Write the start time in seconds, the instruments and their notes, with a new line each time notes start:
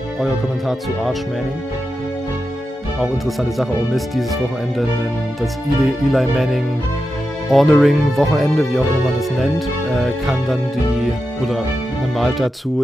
Already playing: french horn section A4 C5, violin section E5
0.00 double bass section A1, cello section D4, violin section A4
0.27 double bass section A1, cello section C4, viola section A4, violin section C5
0.83 double bass section F#1, cello section C#4, viola section A4, violin section C#5 F#5, french horn section C#5
1.11 double bass section F#1, violin section A4, viola section A4
1.40 double bass section F#1, violin section F#4, viola section A4
1.69 double bass section F#1, viola section A4, violin section C#5
1.98 double bass section F#1, violin section A4, viola section A4
2.27 double bass section F#1, viola section A4, violin section C#5
2.84 double bass section D2, cello section A3, french horn section F#4 D5, viola section A4, violin section D5, taiko
3.14 double bass section D2, violin section A4, viola section A4
3.41 double bass section D2, violin section F#4, viola section A4
3.70 double bass section D2, viola section A4, violin section D5
3.99 double bass section D2, cello section D4, viola section A4, violin section A4
4.27 double bass section D2, cello section C4, viola section A4, violin section D5
4.84 double bass section A#1, cello section D4, viola section A#4, french horn section A#4, violin section D5 F5
5.12 double bass section A#1, viola section A#4, violin section A#4
5.41 double bass section A#1, violin section F4, viola section A#4
5.70 double bass section A#1, viola section A#4, violin section D5
5.98 double bass section A#1, viola section A#4, violin section A#4
6.26 double bass section A#1, viola section A#4, violin section D5
6.83 double bass section A1, cello section E4, french horn section A4 C5, viola section C5, violin section C5 A5, taiko
7.11 double bass section A1, violin section A4, viola section C5
7.40 double bass section A1, violin section E4, viola section C5
7.67 double bass section A1, viola section C5, violin section C5
7.96 double bass section A1, cello section A4, violin section A4, viola section C5
8.24 double bass section A1, cello section G4, viola section C5, violin section C5
8.81 double bass section F#1, cello section F#4, viola section A4, french horn section C#5, violin section C#5
9.09 double bass section F#1, viola section A4, violin section A4
9.37 double bass section F#1, cello section C#4, violin section F#4, viola section A4
9.65 double bass section F#1, viola section A4, violin section C#5
9.95 double bass section F#1, viola section A4, violin section A4
10.23 double bass section F#1, viola section A4, violin section C#5
10.79 double bass section D2, cello section A3, french horn section F#4 D5, viola section A4, violin section D5 F#5, taiko
11.07 double bass section D2, viola section A4, violin section A4
11.36 double bass section D2, violin section F#4, viola section A4
11.64 double bass section D2, viola section A4, violin section D5, taiko
11.93 double bass section D2, cello section D4, viola section A4, violin section A4
12.22 double bass section D2, viola section A4, violin section D5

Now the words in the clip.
euer Kommentar zu Arch Manning. Auch interessante Sache. Oh Mist, dieses Wochenende das Eli, Eli Manning Honoring Wochenende, wie auch immer man es nennt, äh, kann dann die, oder man malt dazu